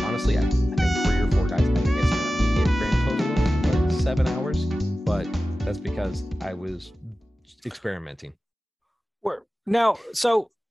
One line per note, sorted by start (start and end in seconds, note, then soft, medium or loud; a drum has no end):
0.00 0.10 G3 medium
0.00 0.11 B3 medium
0.00 0.11 D4 medium
0.00 0.11 F#4 loud
0.00 0.25 D5 loud
0.15 shaker medium
0.24 0.45 A1 medium
0.24 0.77 G3 medium
0.24 0.78 B3 medium
0.24 0.78 D4 medium
0.24 0.33 F#4 medium
0.24 open hi-hat medium
0.24 tambourine medium
0.32 0.81 G4 medium
0.41 0.50 G3 medium
0.41 0.50 D4 medium
0.41 0.50 F#4 medium
0.41 closed hi-hat medium
0.41 shaker medium
0.51 0.65 B1 loud
0.51 closed hi-hat medium
0.51 tambourine medium
0.51 shaker medium
0.68 shaker medium
0.78 0.91 E2 loud
0.78 1.28 F#5 loud
0.78 kick loud
0.78 closed hi-hat medium
0.78 tambourine medium
0.95 1.04 G3 medium
0.95 1.48 G3 medium
0.95 1.48 B3 medium
0.95 1.04 D4 medium
0.95 1.48 D4 medium
0.95 1.49 E4 medium
0.95 1.04 F#4 medium
0.95 closed hi-hat medium
1.05 1.26 E1 loud
1.05 snare loud
1.05 clap medium
1.05 closed hi-hat medium
1.05 tambourine loud
1.22 shaker medium
1.31 1.45 G1 medium
1.31 1.48 G3 medium
1.31 1.48 D4 medium
1.31 1.48 F#4 medium
1.31 kick loud
1.31 closed hi-hat medium
1.31 tambourine medium
1.31 shaker medium
1.49 closed hi-hat medium
1.49 shaker soft
1.58 1.79 B1 loud
1.58 2.25 A3 medium
1.58 1.84 B3 loud
1.58 2.25 B3 medium
1.58 1.84 D4 medium
1.58 2.25 D4 medium
1.58 2.25 F#4 loud
1.58 1.84 A4 loud
1.58 kick loud
1.58 closed hi-hat medium
1.58 shaker medium
1.76 snare medium
1.76 shaker medium
1.85 2.62 D5 loud
1.85 kick loud
1.85 closed hi-hat medium
1.85 tambourine medium
2.03 2.10 B1 medium
2.03 kick medium
2.03 closed hi-hat medium
2.12 snare loud
2.12 clap medium
2.12 closed hi-hat medium
2.12 tambourine medium
2.39 2.60 A1 medium
2.39 2.92 A3 medium
2.39 2.92 B3 medium
2.39 2.92 D4 medium
2.39 2.92 E4 medium
2.39 open hi-hat medium
2.39 tambourine medium
2.56 2.65 B3 medium
2.56 2.65 D4 medium
2.56 2.65 A4 medium
2.56 kick medium
2.56 closed hi-hat medium
2.56 shaker medium
2.65 3.22 B4 loud
2.65 kick loud
2.65 snare medium
2.65 closed hi-hat medium
2.65 shaker medium
2.83 muted fingered electric bass stroke soft
2.83 shaker medium
2.92 3.06 B1 loud
2.92 snare medium
2.92 closed hi-hat medium
2.92 shaker soft
3.10 3.63 A3 medium
3.10 3.63 B3 medium
3.10 3.63 D4 medium
3.10 3.63 E4 medium
3.10 closed hi-hat medium
3.10 shaker medium
3.19 3.64 A4 medium
3.19 snare medium
3.19 closed hi-hat medium
3.19 shaker medium
3.36 3.44 B1 loud
3.36 3.45 B3 medium
3.36 3.45 D4 medium
3.36 3.45 A4 medium
3.36 snare medium
3.36 shaker medium
3.46 3.60 D2 loud
3.46 snare loud
3.46 open hi-hat medium
3.63 3.71 D#2 loud
3.63 3.72 B3 medium
3.63 3.72 D4 medium
3.63 3.72 A4 medium
3.63 snare loud
3.63 closed hi-hat medium
3.63 shaker soft
3.72 3.93 E2 loud
3.72 3.98 G3 loud
3.72 4.19 G3 medium
3.72 4.19 B3 medium
3.72 3.98 D4 medium
3.72 4.19 D4 medium
3.72 3.82 E4 medium
3.72 3.98 F#4 loud
3.72 kick loud
3.72 closed hi-hat medium
3.72 shaker medium
3.80 4.22 F#4 loud
3.90 snare medium
3.90 shaker medium
3.99 kick medium
3.99 closed hi-hat medium
3.99 tambourine medium
3.99 shaker medium
4.17 4.24 D2 medium
4.17 kick loud
4.17 closed hi-hat medium
4.17 shaker medium
4.26 4.92 G3 medium
4.26 4.93 B3 medium
4.26 4.93 D4 medium
4.26 4.93 F#4 loud
4.26 snare loud
4.26 clap medium
4.26 closed hi-hat medium
4.26 tambourine medium
4.26 shaker medium
4.43 shaker medium
4.53 4.73 E2 medium
4.53 open hi-hat medium
4.53 tambourine medium
4.70 4.79 G3 medium
4.70 4.79 D4 medium
4.70 4.79 F#4 medium
4.70 closed hi-hat medium
4.70 shaker soft
4.79 4.93 G2 loud
4.79 closed hi-hat medium
4.79 tambourine medium
4.79 shaker medium
4.97 shaker medium
5.06 5.20 E3 loud
5.06 5.73 G3 medium
5.06 5.73 B3 medium
5.06 5.73 D4 medium
5.06 5.74 E4 medium
5.06 kick loud
5.06 closed hi-hat medium
5.06 tambourine medium
5.24 5.32 G3 medium
5.24 5.33 D4 medium
5.24 5.33 F#4 medium
5.24 closed hi-hat medium
5.24 shaker medium
5.34 5.54 E2 medium
5.34 snare loud
5.34 clap medium
5.34 closed hi-hat medium
5.34 tambourine loud
5.51 shaker medium
5.60 5.74 G2 loud
5.60 5.76 G3 medium
5.60 5.76 D4 medium
5.60 5.76 F#4 medium
5.60 kick medium
5.60 closed hi-hat medium
5.60 tambourine medium
5.60 shaker medium
5.77 closed hi-hat medium
5.77 shaker soft
5.87 6.08 B1 loud
5.87 6.33 A3 medium
5.87 6.12 B3 medium
5.87 6.33 B3 medium
5.87 6.13 D4 medium
5.87 6.33 D4 medium
5.87 6.33 F#4 loud
5.87 6.13 A4 loud
5.87 kick loud
5.87 closed hi-hat medium
5.87 shaker medium
6.05 snare medium
6.05 shaker medium
6.14 kick medium
6.14 closed hi-hat medium
6.14 tambourine medium
6.14 shaker medium
6.31 6.39 B1 medium
6.31 kick medium
6.31 closed hi-hat medium
6.31 shaker medium
6.41 7.07 A3 medium
6.41 7.07 B3 medium
6.41 7.07 D4 medium
6.41 7.07 F#4 loud
6.41 snare loud
6.41 clap medium
6.41 closed hi-hat medium
6.41 tambourine medium
6.41 shaker medium
6.58 shaker medium
6.67 6.88 A1 medium
6.67 open hi-hat medium
6.67 tambourine medium
6.85 6.93 B3 medium
6.85 6.93 D4 medium
6.85 6.94 A4 medium
6.85 closed hi-hat medium
6.85 shaker soft
6.94 kick medium
6.94 closed hi-hat medium
6.94 shaker medium
7.11 muted fingered electric bass stroke soft
7.11 kick medium
7.11 shaker medium
7.20 7.35 B1 medium
7.20 7.87 A3 medium
7.20 7.87 B3 medium
7.20 7.87 D4 medium
7.20 7.88 F#4 loud
7.20 closed hi-hat medium
7.20 shaker soft
7.38 kick medium
7.38 closed hi-hat medium
7.38 shaker medium
7.48 kick medium
7.48 closed hi-hat medium
7.48 shaker medium
7.65 7.73 B1 medium
7.65 7.74 B3 medium
7.65 7.74 D4 medium
7.65 7.74 A4 medium
7.75 7.88 A1 loud
7.75 kick loud
7.75 closed hi-hat medium
7.92 8.00 A#1 medium
7.92 8.01 B3 medium
7.92 8.01 D4 medium
7.92 8.01 A4 medium
7.92 snare loud
7.92 closed hi-hat medium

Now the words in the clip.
Honestly, I, I think for your four guys, I think I spent maybe a grand total of like seven hours, but that's because I was experimenting. Where now, so